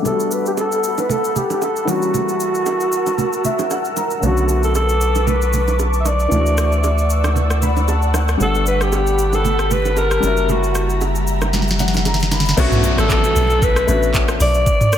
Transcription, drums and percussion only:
0.05 low conga, shaker
0.20 shaker
0.31 shaker
0.46 shaker
0.57 high bongo, shaker
0.72 shaker
0.84 shaker
0.98 low bongo, shaker
1.09 low conga, shaker
1.24 shaker
1.36 low conga, shaker
1.50 low bongo, shaker
1.62 high bongo, shaker
1.76 shaker
1.88 low bongo, shaker
2.02 shaker
2.14 low conga, shaker
2.29 shaker
2.40 shaker
2.55 shaker
2.66 high bongo, shaker
2.80 shaker
2.92 shaker
3.06 low bongo, shaker
3.18 low conga, shaker
3.33 shaker
3.44 low conga, shaker
3.59 high bongo, low bongo, shaker
3.70 high bongo, shaker
3.85 shaker
3.97 low bongo, shaker
4.11 shaker
4.23 low conga, shaker
4.37 shaker
4.49 shaker
4.63 shaker
4.75 high bongo, shaker
4.89 shaker
5.01 shaker
5.15 low bongo, shaker
5.27 low conga, shaker
5.42 shaker
5.53 low conga, shaker
5.68 low bongo, shaker
5.79 high bongo, shaker
5.93 shaker
6.05 low bongo, shaker
6.19 shaker
6.32 low conga, shaker
6.46 shaker
6.57 cross-stick, shaker
6.72 shaker
6.84 high bongo, shaker
6.98 shaker
7.10 shaker
7.24 cross-stick, low bongo, shaker
7.36 low conga, shaker
7.50 cross-stick, shaker
7.62 low conga, shaker
7.77 low bongo, shaker
7.88 high bongo, shaker
8.02 shaker
8.14 cross-stick, low bongo, shaker
8.28 cross-stick, shaker
8.40 low conga, shaker
8.55 shaker
8.66 shaker
8.81 cross-stick, shaker
8.92 high bongo, shaker
9.07 shaker
9.18 shaker
9.33 low bongo, shaker
9.45 low conga, shaker
9.59 cross-stick, shaker
9.71 low conga, shaker
9.85 low bongo, shaker
9.97 high bongo, shaker
10.11 cross-stick, shaker
10.23 low bongo, shaker
10.37 shaker
10.49 low conga, shaker
10.63 shaker
10.75 cross-stick, shaker
10.90 shaker
11.01 high bongo, shaker
11.15 shaker
11.27 shaker
11.41 cross-stick, low bongo, shaker
11.53 snare, low conga, shaker
11.62 snare
11.68 snare, shaker
11.79 snare, low conga, shaker
11.88 snare
11.94 snare, low bongo, shaker
12.05 snare, high bongo, shaker
12.14 snare
12.20 snare, shaker
12.31 snare, low bongo, shaker
12.40 snare
12.45 snare, shaker
12.57 kick, crash, shaker
12.72 mid tom, shaker
12.84 shaker
12.98 cross-stick, shaker
13.10 kick, clap, shaker
13.24 shaker
13.36 shaker
13.50 shaker
13.62 kick, shaker
13.76 cross-stick, shaker
13.88 shaker
14.03 shaker
14.14 kick, clap, shaker
14.28 cross-stick, shaker
14.40 open hi-hat, shaker
14.54 shaker
14.66 kick, shaker
14.81 mid tom, shaker
14.92 cross-stick, shaker

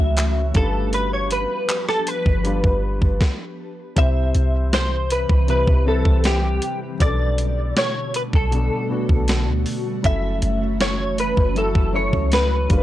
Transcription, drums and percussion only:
0.17 clap, closed hi-hat
0.54 kick, closed hi-hat
0.93 closed hi-hat
1.31 closed hi-hat
1.69 clap, closed hi-hat
1.89 cross-stick
2.07 closed hi-hat
2.26 kick
2.45 closed hi-hat
2.64 kick
3.02 kick
3.21 kick, snare
3.97 kick, closed hi-hat
4.35 closed hi-hat
4.73 snare, closed hi-hat
5.10 closed hi-hat
5.29 kick
5.48 closed hi-hat
5.67 kick
6.05 kick
6.24 snare, closed hi-hat
6.62 closed hi-hat
7.00 kick, closed hi-hat
7.38 closed hi-hat
7.77 snare, closed hi-hat
8.14 closed hi-hat
8.33 kick
8.52 closed hi-hat
9.09 kick
9.28 snare, closed hi-hat
9.66 open hi-hat
10.04 kick, closed hi-hat
10.42 closed hi-hat
10.81 snare, closed hi-hat
11.18 closed hi-hat
11.37 kick
11.56 closed hi-hat
11.75 kick
12.13 kick
12.32 snare, closed hi-hat
12.70 kick, closed hi-hat

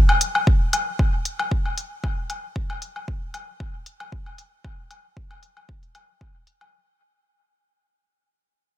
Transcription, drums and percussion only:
0.09 low woodblock
0.21 closed hi-hat
0.35 low woodblock
0.47 kick
0.73 closed hi-hat, low woodblock
0.99 kick, low woodblock
1.25 closed hi-hat
1.39 low woodblock
1.51 kick
1.66 low woodblock
1.78 closed hi-hat
2.04 kick, low woodblock
2.30 closed hi-hat, low woodblock
2.56 kick
2.70 low woodblock
2.82 closed hi-hat
2.96 low woodblock
3.08 kick
3.34 closed hi-hat, low woodblock
3.60 kick, low woodblock
3.86 closed hi-hat
4.00 low woodblock
4.12 kick
4.26 low woodblock
4.38 closed hi-hat
4.64 kick, low woodblock
4.91 closed hi-hat, low woodblock
5.17 kick
5.31 low woodblock
5.43 closed hi-hat
5.57 low woodblock
5.69 kick
5.83 closed hi-hat
5.95 closed hi-hat, low woodblock
6.21 kick, low woodblock
6.47 closed hi-hat
6.61 low woodblock

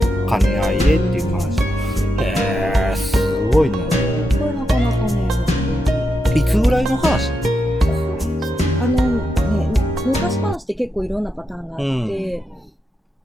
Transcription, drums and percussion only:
0.02 kick, shaker
0.40 kick, shaker
0.63 shaker
0.80 snare, shaker
1.19 shaker
1.40 shaker
1.58 kick, shaker
1.96 shaker
2.36 snare, shaker
2.75 kick, shaker
2.95 snare, shaker
3.14 kick, shaker
3.52 kick, shaker
3.91 snare, shaker
4.31 kick, shaker
4.69 kick, shaker
5.08 shaker
5.31 shaker
5.47 snare, shaker
5.86 kick, shaker
6.26 kick, shaker
6.64 kick, shaker
6.86 shaker
7.03 snare, shaker
7.43 shaker
7.81 kick, shaker
8.20 shaker
8.59 snare, shaker
8.97 kick, shaker
9.37 kick, shaker
9.75 kick, shaker
9.97 shaker
10.14 snare, shaker

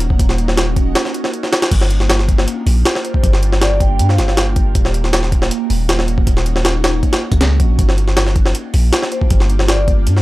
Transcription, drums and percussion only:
0.00 closed hi-hat
0.10 kick
0.19 kick, closed hi-hat
0.29 snare
0.38 closed hi-hat
0.48 snare
0.57 snare, closed hi-hat
0.76 kick, closed hi-hat
0.95 snare, closed hi-hat
1.05 snare
1.14 closed hi-hat
1.24 snare
1.34 closed hi-hat
1.43 snare
1.53 snare, closed hi-hat
1.62 snare, closed hi-hat
1.71 kick, closed hi-hat, crash
1.81 snare
1.90 closed hi-hat
2.00 snare
2.10 snare, closed hi-hat
2.19 snare
2.29 kick, closed hi-hat
2.38 snare
2.48 closed hi-hat
2.67 open hi-hat
2.85 snare, closed hi-hat
2.95 snare
3.05 closed hi-hat
3.14 kick
3.23 kick, closed hi-hat
3.33 snare
3.43 closed hi-hat
3.52 snare
3.61 snare, closed hi-hat
3.80 kick, closed hi-hat
3.99 closed hi-hat
4.09 snare
4.18 snare, closed hi-hat
4.28 snare
4.37 snare, closed hi-hat
4.56 kick, closed hi-hat
4.75 kick, closed hi-hat
4.85 snare
4.94 closed hi-hat
5.04 snare
5.13 snare, closed hi-hat
5.23 snare
5.32 kick, closed hi-hat
5.42 snare
5.51 closed hi-hat
5.70 open hi-hat
5.89 snare, closed hi-hat
5.99 snare
6.08 closed hi-hat
6.18 kick
6.27 kick, closed hi-hat
6.37 snare
6.46 closed hi-hat
6.56 snare
6.65 snare, closed hi-hat
6.84 snare, closed hi-hat
7.03 kick, closed hi-hat
7.13 snare, closed hi-hat
7.32 kick, closed hi-hat
7.41 snare, closed hi-hat
7.60 kick, closed hi-hat
7.79 kick, closed hi-hat
7.89 snare
7.98 closed hi-hat
8.08 snare
8.17 snare, closed hi-hat
8.27 snare
8.36 kick, closed hi-hat
8.46 snare
8.55 closed hi-hat
8.74 open hi-hat
8.93 snare, closed hi-hat
9.02 snare
9.12 closed hi-hat
9.21 kick
9.30 kick, closed hi-hat
9.40 snare
9.50 closed hi-hat
9.59 snare
9.68 snare, closed hi-hat
9.88 kick, closed hi-hat
10.07 closed hi-hat
10.17 snare

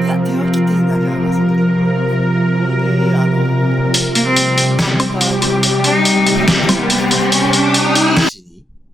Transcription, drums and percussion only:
3.94 closed hi-hat
4.15 closed hi-hat
4.36 closed hi-hat
4.58 closed hi-hat
4.79 snare, closed hi-hat
5.00 closed hi-hat
5.21 closed hi-hat
5.42 closed hi-hat
5.63 closed hi-hat
5.84 closed hi-hat
6.05 closed hi-hat
6.26 closed hi-hat
6.48 snare, closed hi-hat
6.69 closed hi-hat
6.90 closed hi-hat
7.11 closed hi-hat
7.32 closed hi-hat
7.53 closed hi-hat
7.74 closed hi-hat
7.95 closed hi-hat
8.16 snare, closed hi-hat

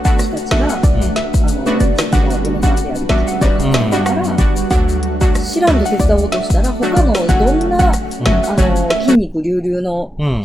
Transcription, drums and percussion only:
0.05 kick, shaker
0.19 cross-stick, closed hi-hat, shaker
0.37 closed hi-hat, shaker
0.51 cross-stick, snare, closed hi-hat
0.69 shaker
0.83 kick, closed hi-hat, shaker
1.02 shaker
1.16 snare, closed hi-hat
1.34 kick, shaker
1.48 closed hi-hat, shaker
1.66 shaker
1.80 closed hi-hat, shaker
1.99 cross-stick, snare, shaker
2.13 kick, closed hi-hat, shaker
2.31 closed hi-hat, shaker
2.45 closed hi-hat
2.63 kick, shaker
2.77 closed hi-hat, shaker
2.95 shaker
3.09 cross-stick, snare, closed hi-hat
3.27 shaker
3.41 kick, closed hi-hat, shaker
3.60 closed hi-hat, shaker
3.74 cross-stick, snare, closed hi-hat
3.92 shaker
4.06 cross-stick, closed hi-hat, shaker
4.24 shaker
4.38 kick, closed hi-hat, shaker
4.57 shaker
4.71 kick, closed hi-hat, shaker
4.89 shaker
5.03 closed hi-hat
5.21 kick, shaker
5.35 cross-stick, closed hi-hat, shaker
5.53 closed hi-hat, shaker
5.67 cross-stick, snare, closed hi-hat
5.86 shaker
6.00 kick, closed hi-hat, shaker
6.18 shaker
6.32 snare, closed hi-hat
6.50 kick, shaker
6.64 closed hi-hat, shaker
6.82 shaker
6.97 closed hi-hat, shaker
7.15 cross-stick, snare, shaker
7.29 kick, closed hi-hat, shaker
7.47 shaker
7.61 closed hi-hat
7.79 kick, shaker
7.93 cross-stick, closed hi-hat, shaker
8.11 closed hi-hat, shaker
8.26 cross-stick, snare, closed hi-hat
8.44 shaker
8.58 kick, closed hi-hat, shaker
8.76 shaker
8.90 cross-stick, snare, closed hi-hat
9.08 shaker

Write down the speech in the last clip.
木たちが、うん。あの、自分の嫁さんであり、自分のお母さんだから、知らんと手伝おうとしたら、他のどんな、うん。あの、筋肉隆々のうん。